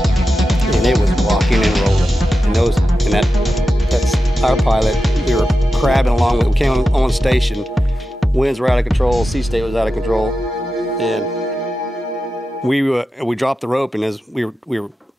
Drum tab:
CC |----------------|x---------------|----------------|----------------|
RD |x---x---x---x---|----------------|----------------|----------------|
HH |xxoxxxoxxxoxxxox|xxoxxxoxxxoxxxox|xxoxxxoxxxoxxxox|xxoxxxoxxxoxxxox|
TB |xxxxxxxxxxxxxxxx|x-x-x-x-x-x-x-x-|x-x-x-x-x-x-x-x-|----------------|
SD |-o--oo-o----oooo|---oo------oooo-|-o--oo-o---ooo--|----------------|
T2 |----o-----o-----|----------------|----------------|----------------|
BD |o---o---o---o---|o---o---o---o---|o---o---o---o---|o---o---o---o---|

CC |--------------x-|----------------|----------------|
RD |----------------|----------------|----------------|
HH |xxoxxxoxxxoxxx--|----------------|----------------|
TB |----------------|----------------|----------------|
SD |----------------|----------------|----------------|
T2 |----------------|----------------|----------------|
BD |o---o---o---o-o-|----------------|----------------|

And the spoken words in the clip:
and it was rocking and rolling. And those, and that, that's our pilot. We were crabbing along. with We came on, on station. Winds were out of control. Sea state was out of control, and we were, we dropped the rope, and as we were we were